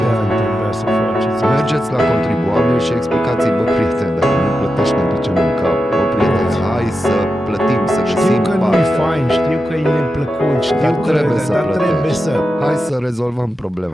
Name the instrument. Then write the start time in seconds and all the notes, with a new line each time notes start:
grand piano
Already playing: A1 A2 A3 E4 F#4 C#5
0.30 A3 E4 F#4 C#5
0.87 A3 E4 F#4 C#5
1.14 A3 E4 F#4 C#5
1.42 A3 E4 F#4 A4
1.99 E2 E3 B3 E4 G#4 E5
2.55 B3 E4 G#4 C#5
3.11 B3 E4 G#4 B4
3.38 B3 E4 G#4 E5
3.67 B3 E4 G#4 E5
4.22 C#2 C#3 B3 E4 G#4 C#5
4.78 B3 D#4 G#4 C#5
4.85 E4
5.36 B3 E4 G#4 E5
5.64 B3 E4 G#4 C#5
5.91 B3 E4 G#4 C#5
6.20 F#1 F#2 A3 F#4 G#4 C#5
7.04 A3 F#4 G#4 C#5
7.59 A3 F#4 G#4 C#5
7.88 A3 F#4 G#4 E5
8.16 A3 F#4 G#4 C#5
8.73 E2 E3 B3 E4 G#4 E5
9.29 B3 E4 G#4 E5
9.84 B3 E4 G#4 B4
10.28 E4 C#5
10.39 B3 F#4 G#4 D#5
10.55 G#4 E5
10.68 B3 G#4 F#5
10.84 B4 G#5
10.97 E3 G#3 B3
11.24 D#4 B4
11.52 F#4 D#5
11.80 E4 C#5
12.09 E3 G#3 B3
12.35 D#4 B4
12.62 E4 B4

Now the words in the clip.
de ani trebuia să faceți asta. Mergeți la contribuabil și explicați-i, bă, prieten, dacă nu plătești, ne ducem în cap. Bă, prieten, Toți. hai să plătim, să găsim Știu că nu-i partea. fain, știu că e neplăcut, știu dar că trebuie dar, să dar plătești. trebuie să. Hai să rezolvăm problema.